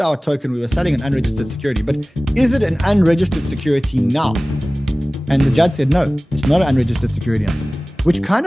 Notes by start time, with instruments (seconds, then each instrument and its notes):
0.71 fingered electric bass D2, kick, closed hi-hat, muted conga
0.86 closed hi-hat, muted conga
0.98 closed hi-hat, high conga
1.12 fingered electric bass D2, closed hi-hat
1.23 fingered electric bass A2, kick, closed hi-hat, muted conga
1.37 closed hi-hat, muted conga, low conga
1.50 closed hi-hat, high conga
1.64 closed hi-hat
1.76 muted fingered electric bass stroke, kick, closed hi-hat, muted conga
1.89 fingered electric bass D3, closed hi-hat, muted conga
2.03 closed hi-hat
2.16 fingered electric bass D2, closed hi-hat, high conga
2.27 fingered electric bass D2, kick, closed hi-hat, muted conga
2.41 closed hi-hat, high conga
2.53 fingered electric bass F#1, closed hi-hat, low conga
2.67 closed hi-hat
2.79 fingered electric bass G1, kick, closed hi-hat, muted conga
2.93 closed hi-hat
3.06 closed hi-hat, high conga
3.19 fingered electric bass G1, closed hi-hat
3.31 fingered electric bass D2, kick, snare, muted conga
3.45 closed hi-hat, muted conga, low conga
3.57 closed hi-hat, high conga
3.71 closed hi-hat
3.84 muted fingered electric bass stroke, kick, closed hi-hat
3.97 fingered electric bass G2, closed hi-hat, muted conga
4.10 closed hi-hat
4.23 fingered electric bass A2, closed hi-hat, high conga
4.35 fingered electric bass D2, kick, snare
4.49 closed hi-hat, muted conga, high conga
4.61 fingered electric bass C#2, closed hi-hat, low conga
4.75 closed hi-hat
4.88 fingered electric bass D2, kick, closed hi-hat, muted conga
5.01 closed hi-hat, muted conga
5.14 closed hi-hat, high conga
5.27 fingered electric bass D2, closed hi-hat
5.40 fingered electric bass A2, kick, snare
5.53 closed hi-hat, muted conga, low conga
5.65 closed hi-hat, high conga
5.79 closed hi-hat
5.91 muted fingered electric bass stroke, kick, closed hi-hat, muted conga
6.04 fingered electric bass D3, closed hi-hat, muted conga
6.18 closed hi-hat
6.31 fingered electric bass D2, closed hi-hat, high conga
6.43 fingered electric bass D2, kick, snare, muted conga
6.57 closed hi-hat, muted conga, high conga
6.70 fingered electric bass F#1, closed hi-hat, low conga
6.83 closed hi-hat
6.95 fingered electric bass G1, kick, closed hi-hat, muted conga
7.09 closed hi-hat, muted conga
7.21 closed hi-hat, high conga
7.35 fingered electric bass G1, closed hi-hat
7.48 fingered electric bass D2, kick, snare
7.60 closed hi-hat, muted conga, low conga
7.73 closed hi-hat, high conga
7.87 closed hi-hat
7.99 muted fingered electric bass stroke, kick, closed hi-hat
8.12 fingered electric bass G2, closed hi-hat, muted conga